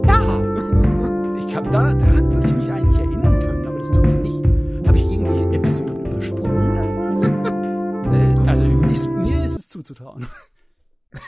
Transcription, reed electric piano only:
0.00 0.57 G3 medium
0.00 0.58 D4 medium
0.00 0.30 E4 medium
0.06 0.59 F4 medium
0.06 0.60 A4 medium
0.06 0.61 C5 medium
0.69 1.63 G3 medium
0.69 1.64 D4 medium
0.69 1.65 F4 medium
0.74 1.66 A4 medium
0.74 1.67 D5 medium
1.62 1.99 C3 medium
1.62 2.00 C4 medium
1.62 2.01 D4 medium
1.67 2.02 E4 medium
1.67 2.03 B4 medium
2.02 3.11 C3 medium
2.02 3.12 C4 medium
2.02 3.13 D4 medium
2.08 3.14 E4 medium
2.08 3.15 G4 medium
3.22 3.77 D3 medium
3.22 3.78 D4 medium
3.22 3.79 E4 medium
3.27 3.80 F4 medium
3.27 3.81 C5 medium
3.89 4.83 D3 medium
3.89 4.84 D4 medium
3.89 4.84 E4 medium
3.94 4.86 F4 medium
3.94 4.87 C5 medium
4.81 5.18 F3 medium
4.81 5.20 C4 medium
4.81 5.20 E4 medium
4.87 5.21 G4 medium
4.87 5.22 A4 loud
5.21 6.30 F3 medium
5.21 6.31 C4 medium
5.21 5.64 E4 medium
5.27 5.64 G4 medium
5.27 5.66 A4 medium
5.65 6.03 G4 medium
5.65 6.02 E5 medium
6.05 6.30 F4 medium
6.05 6.29 D5 medium
6.31 6.69 E4 medium
6.31 6.48 C5 medium
6.41 6.97 G3 medium
6.41 6.98 D4 medium
6.46 6.99 F4 medium
6.46 7.00 A4 medium
6.46 7.01 C5 medium
7.08 8.03 G3 medium
7.08 8.04 D4 medium
7.08 8.05 F4 medium
7.14 8.06 A4 medium
7.14 8.06 C5 medium
8.02 8.39 C3 medium
8.02 8.40 C4 medium
8.02 8.41 D4 medium
8.07 8.42 E4 medium
8.07 8.43 B4 medium
8.42 9.51 C3 medium
8.42 9.52 C4 medium
8.46 9.53 D4 medium
8.46 9.54 E4 medium
8.46 9.55 G4 medium

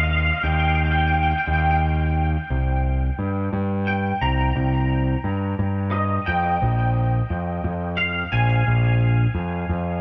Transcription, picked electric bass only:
0.00 0.30 D#2 medium
0.44 1.32 D#2 medium
1.47 2.36 D#2 medium
2.50 3.09 C2 medium
3.19 3.48 G2 medium
3.53 4.12 G2 medium
4.21 4.51 C2 medium
4.56 5.14 C2 medium
5.24 5.54 G2 medium
5.59 6.18 G2 medium
6.28 6.57 F2 medium
6.62 7.20 A#1 medium
7.30 7.59 F2 medium
7.64 8.23 F2 medium
8.32 8.62 A#1 medium
8.67 9.25 A#1 medium
9.35 9.64 F2 medium
9.69 10.00 F2 medium

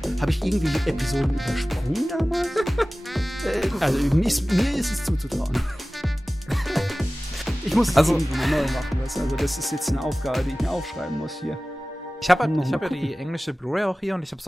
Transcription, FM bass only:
0.04 0.39 G1 loud
0.42 0.87 A#1 loud
0.90 1.22 G1 loud
1.48 1.94 G1 medium
2.20 2.42 G1 loud
3.16 3.62 G1 loud
3.64 3.86 G1 medium
3.88 4.23 G1 loud
4.26 4.71 A#1 loud
4.74 5.06 G1 loud
5.32 5.78 G1 medium
6.76 6.87 G2 loud
7.00 7.46 G1 loud
7.48 7.70 G1 medium
7.72 8.07 G1 loud
8.10 8.55 A#1 medium
8.58 8.90 G1 loud
9.16 9.62 G1 medium
9.88 10.10 G1 loud
10.60 10.82 G1 medium

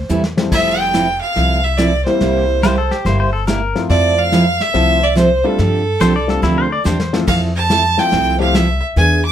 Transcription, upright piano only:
0.37 0.91 F3 medium
0.37 0.91 G3 medium
0.37 0.91 A3 medium
0.37 0.91 C4 medium
0.37 0.91 E4 medium
2.06 2.60 E3 medium
2.06 2.60 G3 medium
2.06 2.60 A#3 medium
2.06 2.60 C4 medium
2.06 2.60 E4 medium
3.75 4.29 F3 medium
3.75 4.29 A3 medium
3.75 4.29 C4 medium
3.75 4.29 E4 medium
3.75 4.29 F4 medium
4.74 4.99 F3 medium
4.74 4.99 A3 medium
4.74 4.99 C4 medium
4.74 4.99 E4 medium
4.74 4.99 F4 medium
5.44 5.57 G3 medium
5.44 5.57 A3 medium
5.44 5.57 C4 medium
5.44 5.57 D4 medium
5.44 5.57 F4 medium
6.27 6.41 G3 medium
6.27 6.41 A3 medium
6.27 6.41 C4 medium
6.27 6.41 D4 medium
6.27 6.41 F4 medium
7.13 7.26 F3 medium
7.13 7.26 A3 medium
7.13 7.26 C4 medium
7.13 7.26 E4 medium
7.13 7.26 F4 medium
7.97 8.37 F3 medium
7.97 8.37 A3 medium
7.97 8.37 C4 medium
7.97 8.37 E4 medium
7.97 8.37 F4 medium
8.39 8.53 F3 medium
8.39 8.53 A3 medium
8.39 8.53 C4 medium
8.39 8.53 E4 medium
8.39 8.53 G4 loud

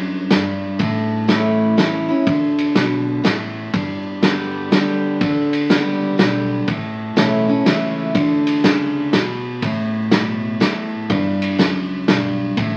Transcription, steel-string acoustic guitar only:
0.00 0.29 F#2 medium
0.30 0.78 G2 medium
0.79 1.74 A2 medium
1.28 1.75 E3 medium
1.28 1.76 A3 medium
1.28 1.76 C#4 medium
1.28 1.76 E4 medium
1.77 2.08 E3 medium
1.77 2.08 A3 soft
1.77 2.08 C#4 medium
1.77 2.08 E4 medium
2.09 2.26 C#4 soft
2.09 2.26 E4 soft
2.27 3.21 D3 medium
2.75 3.23 B2 medium
3.24 3.71 A2 medium
3.74 4.68 G2 medium
4.23 4.70 D3 medium
4.23 4.70 G3 medium
4.23 4.71 B3 medium
4.23 4.71 G4 medium
4.71 5.19 D3 medium
4.71 5.19 G3 medium
4.71 5.19 B3 medium
4.71 5.20 G4 medium
5.21 6.15 D3 medium
5.70 6.17 G3 medium
5.70 6.17 B3 medium
5.70 6.18 G4 medium
6.18 6.66 D3 soft
6.18 6.66 G3 soft
6.18 6.66 B3 medium
6.18 6.67 G4 medium
6.68 7.62 A2 medium
7.16 7.47 E3 medium
7.16 7.47 A3 medium
7.16 7.48 C#4 medium
7.16 7.47 E4 medium
7.48 7.66 C#4 soft
7.48 7.65 E4 soft
7.66 8.13 E3 soft
7.66 8.13 A3 medium
7.66 8.14 C#4 medium
7.66 8.14 E4 medium
8.15 9.10 D3 medium
8.65 9.12 C#3 medium
9.14 9.61 B2 medium
9.63 10.57 A2 medium
10.12 10.59 B2 medium
10.60 11.08 A2 medium
11.10 11.58 G2 medium
11.58 12.06 F#2 medium
12.09 12.55 G2 medium
12.58 12.77 A2 medium

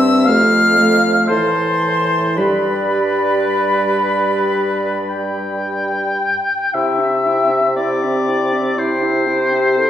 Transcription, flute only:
0.00 0.29 E6 loud
0.28 1.29 F6 loud
1.29 2.39 C6 loud
2.38 6.19 B5 medium
6.74 7.02 G5 medium
7.01 7.28 E5 medium
7.27 7.55 G5 medium
7.54 7.77 E5 medium
7.78 8.04 G5 medium
8.03 8.30 E5 medium
8.28 8.55 G5 medium
8.53 8.77 E5 soft
8.77 9.05 G5 medium
9.04 9.29 E5 medium
9.28 9.55 G5 medium
9.54 9.78 E5 medium
9.78 9.90 G5 medium

